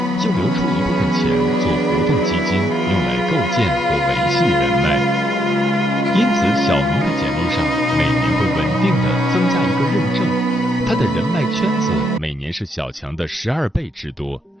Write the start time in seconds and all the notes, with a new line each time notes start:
Already playing: E3 F#3 B3 E4 B4 B5
0.34 C#4 G#4
1.29 D4
2.23 E4
2.71 F4
3.17 C#3
3.42 F4
3.67 G#3
3.86 C#4
6.04 F4
7.00 B2 D#4
7.04 B4 B5
7.59 F#3
8.18 D#4
8.87 D#4
8.92 C#4
9.87 B3
10.82 D3 A3
11.09 F#3
11.92 E4 F#4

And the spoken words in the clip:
又留出一部分钱做活动基金，用来构建和维系人脉。因此，小明的简历上每年会稳定的增加一个认证，他的人脉圈子每年是小强的十二倍之多，